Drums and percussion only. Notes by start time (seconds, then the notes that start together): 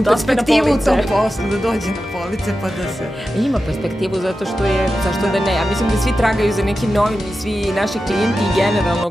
0.06 ride
0.20 kick, ride
0.63 kick, hi-hat pedal, ride
0.93 ride
1.07 kick, ride
1.37 kick
1.51 kick, hi-hat pedal, ride
1.81 ride
1.95 kick, ride
2.25 snare
2.39 kick, hi-hat pedal, ride
2.68 snare, ride
2.82 kick, ride
3.26 kick, hi-hat pedal, ride
3.56 kick, crash
4.14 kick, hi-hat pedal, ride
4.29 snare
4.43 snare
4.58 kick, ride
4.87 snare, ride
5.01 hi-hat pedal
5.45 kick, ride
5.75 snare
5.89 kick, snare, hi-hat pedal, ride
6.18 kick, ride
6.32 kick, snare, ride
6.62 kick
6.76 kick, hi-hat pedal, ride
6.90 snare
7.05 snare, ride
7.20 kick, ride
7.63 kick, hi-hat pedal, ride
7.93 ride
8.07 kick, ride
8.37 snare, ride
8.51 hi-hat pedal
8.80 kick, ride
8.95 ride